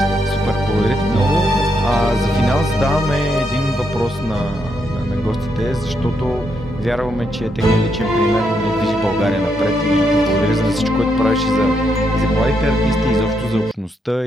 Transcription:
Already playing: synth drone G1, double bass section G1, cello section G2, viola section G3 G4, violin section A#4 D5 G5, music box D5 F#6
0.00 cello section G2, music box G5 G6
0.38 cello section G2
0.77 cello section G3
1.16 cello section G2, violin section D#5 A5
1.55 cello section G3
1.94 cello section G2, violin section G5
2.33 cello section G2
2.73 cello section G2, violin section D#5
3.12 cello section G2
3.53 cello section G2
3.93 cello section G3
4.33 double bass section E1, synth drone G1, cello section E2, viola section B3 G#4, violin section B4 D#5, swell
4.76 cello section E3
5.17 cello section E2, violin section D5
5.58 cello section E2, music box G#6
5.99 cello section E2
6.40 cello section E2
6.81 cello section E2
7.22 cello section E3
7.61 double bass section A1, synth drone A1, cello section A2, timpani A2, viola section A4 B4, violin section E5, impact
8.00 cello section A2 F4, french horn section F4, violin section F5, music box A6
8.40 cello section A2 E4, french horn section E4, violin section E5
8.79 cello section A2
9.19 cello section A2 D4, french horn section D4, violin section D5
9.59 cello section A2
9.98 cello section A3
10.38 cello section A3
10.77 synth drone A1, double bass section A1, cello section A2 C4, french horn section C4, viola section A4 C5, violin section C5 E5
11.17 cello section A2
11.56 cello section A2
11.95 cello section A2, music box C6 C7
12.36 cello section A2 A3, french horn section A3, violin section A4
12.75 cello section A2
13.14 cello section A3
13.53 cello section A3

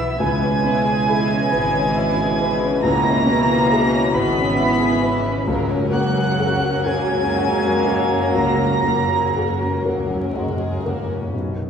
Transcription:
Already playing: felt piano B1 B3 E4 B4 E5, harp B2 G#3 E4, viola section E3 E4, cello section E3, violin section B4 E6, oboe E5, flute section E5
0.00 violin section B3
0.19 felt piano C#2, double bass section C#2, french horn section B2 E3, harp C#3, viola section E3 C#4, cello section G#3, violin section B3 B4 G#6, flute section G#5, oboe G#5
0.43 violin section C#4
0.64 harp B2, felt piano B3, violin section E4
0.86 violin section G#4
1.08 violin section E4, harp E4, felt piano G#4
1.31 violin section C#4
1.51 double bass section G#1, violin section B3, harp G#4, felt piano B4
1.75 violin section C#4
1.96 harp E4, violin section E4, felt piano E5
2.20 violin section G#4
2.39 harp G#3, violin section E4, felt piano B4
2.63 violin section C#4
2.81 double bass section C#2, felt piano C#2, harp C#3, cello section A#3, violin section B3 A#6, flute section A#5, oboe A#5
3.06 violin section C#4
3.26 felt piano B2, harp C#4, violin section E4
3.50 violin section G#4
3.71 harp E4, violin section E4, felt piano G#4
3.94 violin section C#4
4.12 double bass section G#1, cello section B3, violin section B3 B6, harp G#4, felt piano B4, flute section B5, oboe B5
4.38 violin section C#4
4.57 harp E4, violin section E4, felt piano E5
4.81 violin section G#4
5.02 harp G#3, violin section E4, felt piano B4
5.27 violin section C#4
5.47 felt piano C#2, double bass section C#2, harp C#3, french horn section F#3 A#3, viola section F#3 C#4, violin section A#3 A#4
5.63 timpani F#2
5.70 timpani F#2, violin section C#4
5.78 timpani F#2
5.86 timpani F#2
5.91 timpani F#2, cello section F#3, felt piano A#3, harp A#3, violin section F#4 F#6, oboe F#5, flute section F#5
6.01 timpani F#2
6.16 violin section G#4
6.24 timpani F#2
6.32 timpani F#2
6.38 timpani F#2, violin section F#4, harp F#4, felt piano G#4
6.47 timpani F#2
6.55 timpani F#2
6.61 timpani F#2, violin section C#4
6.71 timpani F#2
6.79 timpani F#2
6.86 double bass section C#2, timpani F#2, cello section G#3, violin section A#3 G#6, harp G#4, felt piano A#4, oboe G#5, flute section G#5
6.93 timpani F#2
7.09 timpani F#2, violin section C#4
7.18 timpani F#2
7.26 timpani F#2
7.34 timpani F#2, violin section F#4, harp F#4, felt piano F#5
7.51 timpani F#2
7.59 timpani F#2, violin section G#4
7.67 timpani F#2
7.74 timpani F#2
7.84 harp G#3, violin section F#4, felt piano A#4
7.91 timpani F#2
8.00 timpani F#2
8.09 timpani F#2, violin section C#4
8.17 timpani F#2
8.24 timpani F#2
8.32 felt piano C#2, double bass section C#2, timpani F#2, violin section A#3, cello section A#3, oboe A#5, flute section A#5
8.36 harp C#3, violin section A#6
8.41 timpani F#2
8.48 timpani F#2
8.58 timpani F#2, violin section C#4
8.66 timpani F#2
8.75 timpani F#2
8.82 timpani F#2, felt piano A#3, violin section F#4
8.88 timpani F#2, harp A#3
8.98 timpani F#2
9.07 timpani F#2
9.12 timpani F#2, violin section G#4
9.23 timpani F#2
9.32 timpani F#2
9.36 timpani F#2, violin section F#4, harp F#4, felt piano G#4
9.49 timpani F#2
9.57 timpani F#2, violin section C#4
9.65 timpani F#2
9.74 timpani F#2
9.81 timpani F#2, french horn section F#3
9.86 double bass section C#2, violin section A#3, harp G#4, felt piano A#4
9.90 timpani F#2
9.99 timpani F#2
10.07 timpani F#2, violin section C#4
10.15 timpani F#2
10.23 timpani F#2
10.30 timpani F#2, french horn section G#3
10.36 timpani F#2, violin section F#4, harp F#4, felt piano F#5
10.47 timpani F#2
10.56 timpani F#2
10.61 timpani F#2, violin section G#4
10.72 timpani F#2
10.79 timpani F#2, french horn section A#3
10.85 timpani F#2, harp G#3, violin section F#4, felt piano A#4
10.96 timpani F#2
11.03 timpani F#2
11.11 timpani F#2, violin section C#4
11.15 harp B2
11.20 timpani F#2, harp C#4
11.24 harp D#4
11.28 harp B4
11.33 felt piano B1, double bass section B1, cello section B2, viola section F#3 C#4
11.57 viola section D#3 B3

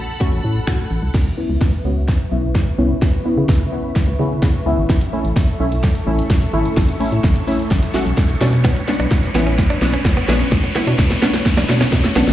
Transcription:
Already playing: synth pluck A3 C#4 F#4, string machine A4 F#5 B5
0.20 synth pluck A3 C#4 F#4, kick
0.33 fm bass A1
0.44 fm bass A2
0.67 fm bass A2, synth pluck A3 C#4 F#4, finger snap, kick
0.91 fm bass A1
1.03 fm bass C2
1.14 fm bass C#2, string machine B4 E5 C#6, kick, snare, crash, riser
1.37 synth pluck B3 C#4 E4
1.50 fm bass C#2
1.61 fm bass B1, kick, snare
1.85 fm bass C#2, synth pluck B3 C#4 F#4
2.08 kick, snare
2.31 fm bass B1, synth pluck B3 C#4 E4
2.55 fm bass C#2, kick, snare
2.78 fm bass C2, synth pluck B3 C#4 E4
3.02 fm bass C#2, kick, snare
3.25 synth pluck B3 C#4 E4
3.38 fm bass C#3
3.49 fm bass C#2, kick, snare
3.72 synth pluck B3 C#4 E4
3.96 kick, snare
4.08 fm bass C#2
4.19 fm bass C#3, synth pluck B3 C#4 E4
4.43 fm bass C#3, kick, snare
4.66 fm bass C#2, synth pluck B3 C#4 E4
4.78 fm bass G#1
4.90 fm bass A1, string machine A4, kick, snare, closed hi-hat
5.01 closed hi-hat
5.13 synth pluck A3 C#4 E4
5.25 fm bass A1, closed hi-hat
5.36 fm bass A1, kick, snare, closed hi-hat
5.48 closed hi-hat
5.60 fm bass B1, synth pluck A3 C#4 E4
5.72 closed hi-hat
5.83 kick, snare, closed hi-hat
5.95 closed hi-hat
6.07 fm bass A1, synth pluck A3 C#4 E4
6.19 closed hi-hat
6.30 fm bass B1, kick, snare, closed hi-hat
6.42 closed hi-hat
6.53 fm bass G#1, synth pluck A3 C#4 E4
6.65 closed hi-hat
6.77 fm bass A1, kick, snare, closed hi-hat
6.89 closed hi-hat
7.00 synth pluck A3 C#4 E4, open hi-hat
7.12 fm bass A2, closed hi-hat
7.24 fm bass A1, kick, snare, closed hi-hat
7.36 closed hi-hat
7.47 synth pluck A3 C#4 E4, open hi-hat
7.59 closed hi-hat
7.71 fm bass A1, kick, snare, closed hi-hat
7.83 closed hi-hat
7.94 fm bass B1, synth pluck A3 C#4 F#4, snare, open hi-hat
8.06 fm bass B1, closed hi-hat
8.17 kick, snare, closed hi-hat
8.29 fm bass B1, closed hi-hat
8.41 fm bass B2, synth pluck B3 C#4 D4, string machine B4 C#5, snare, open hi-hat
8.53 closed hi-hat
8.64 clean electric guitar B3, kick, snare, closed hi-hat, shaker
8.76 closed hi-hat, shaker
8.88 synth pluck B3 C#4 D4, muted clean electric guitar stroke, snare, open hi-hat, shaker
9.00 fm bass B1, clean electric guitar D4, closed hi-hat, shaker
9.11 fm bass B1, muted clean electric guitar stroke, kick, snare, closed hi-hat, shaker
9.23 closed hi-hat, shaker
9.35 fm bass A1, synth pluck B3 C#4 E4, clean electric guitar B3, snare, open hi-hat, shaker
9.46 clean electric guitar C#4, closed hi-hat, shaker
9.58 kick, snare, closed hi-hat, shaker
9.70 clean electric guitar D4, closed hi-hat, shaker
9.82 fm bass B1, synth pluck B3 C#4 D4, muted clean electric guitar stroke, snare, open hi-hat, shaker
9.93 clean electric guitar C#4, closed hi-hat, shaker
10.05 fm bass A1, muted clean electric guitar stroke, kick, snare, closed hi-hat, shaker
10.17 clean electric guitar B3, closed hi-hat, shaker
10.28 fm bass A#1, clean electric guitar A3, synth pluck B3 C#4 D4, snare, open hi-hat, shaker
10.40 closed hi-hat, shaker
10.52 fm bass B1, kick, snare, closed hi-hat, shaker
10.63 muted clean electric guitar stroke, closed hi-hat, shaker
10.75 synth pluck B3 C#4 E4, clean electric guitar B3, snare, open hi-hat, shaker
10.87 fm bass B2, clean electric guitar D4, closed hi-hat, shaker
10.98 fm bass B1, kick, snare, closed hi-hat, shaker
11.10 snare, closed hi-hat, shaker
11.22 synth pluck B3 C#4 D4, clean electric guitar B3, snare, open hi-hat, shaker
11.34 snare, closed hi-hat, shaker
11.45 kick, snare, closed hi-hat, shaker
11.57 fm bass B1, clean electric guitar D4, snare, closed hi-hat, shaker
11.69 fm bass B2, synth pluck B3 C#4 D4, muted clean electric guitar stroke, snare, open hi-hat, shaker
11.81 clean electric guitar C#4, snare, closed hi-hat, shaker
11.92 fm bass B2, kick, snare, closed hi-hat, shaker
12.04 snare, closed hi-hat, shaker
12.16 fm bass B1, synth pluck B3 C#4 D4, clean electric guitar B3, snare, open hi-hat, shaker
12.27 fm bass G#1, snare, closed hi-hat, shaker

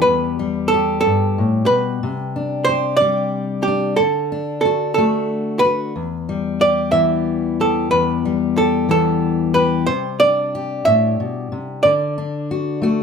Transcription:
Already playing: steel-string acoustic guitar G3 B3 G4
0.02 hollow-body jazz guitar B4
0.07 steel-string acoustic guitar E2
0.39 steel-string acoustic guitar G3
0.68 hollow-body jazz guitar A4
0.74 steel-string acoustic guitar G4
1.01 hollow-body jazz guitar A4
1.06 steel-string acoustic guitar G2
1.38 steel-string acoustic guitar A2
1.66 steel-string acoustic guitar B2, hollow-body jazz guitar B4
2.03 steel-string acoustic guitar C3
2.36 steel-string acoustic guitar D4
2.65 hollow-body jazz guitar C5
2.69 steel-string acoustic guitar G4
2.97 steel-string acoustic guitar G3, hollow-body jazz guitar D5
3.01 steel-string acoustic guitar G4
3.63 hollow-body jazz guitar G4
3.68 steel-string acoustic guitar D4
3.96 steel-string acoustic guitar D3, hollow-body jazz guitar A4
4.32 steel-string acoustic guitar D4
4.61 hollow-body jazz guitar A4
4.65 steel-string acoustic guitar F#4
4.94 steel-string acoustic guitar A3, hollow-body jazz guitar A4
4.98 steel-string acoustic guitar F#4
5.59 hollow-body jazz guitar B4
5.65 steel-string acoustic guitar F#4
5.96 steel-string acoustic guitar E2
6.29 steel-string acoustic guitar G3
6.61 steel-string acoustic guitar G4, hollow-body jazz guitar D5
6.92 steel-string acoustic guitar E3 B3, hollow-body jazz guitar E5
7.60 steel-string acoustic guitar G4, hollow-body jazz guitar A4
7.91 steel-string acoustic guitar E2, hollow-body jazz guitar B4
8.25 steel-string acoustic guitar G3
8.57 steel-string acoustic guitar G4, hollow-body jazz guitar A4
8.89 steel-string acoustic guitar E3 B3, hollow-body jazz guitar A4
9.54 steel-string acoustic guitar G4, hollow-body jazz guitar B4
9.86 steel-string acoustic guitar C3, hollow-body jazz guitar C5
10.20 steel-string acoustic guitar D4, hollow-body jazz guitar D5
10.55 steel-string acoustic guitar G4
10.85 steel-string acoustic guitar A2, hollow-body jazz guitar E5
11.20 steel-string acoustic guitar B2
11.52 steel-string acoustic guitar C3
11.83 steel-string acoustic guitar D3, hollow-body jazz guitar D5
12.18 steel-string acoustic guitar D4
12.51 steel-string acoustic guitar F#4
12.82 steel-string acoustic guitar A3 F#4

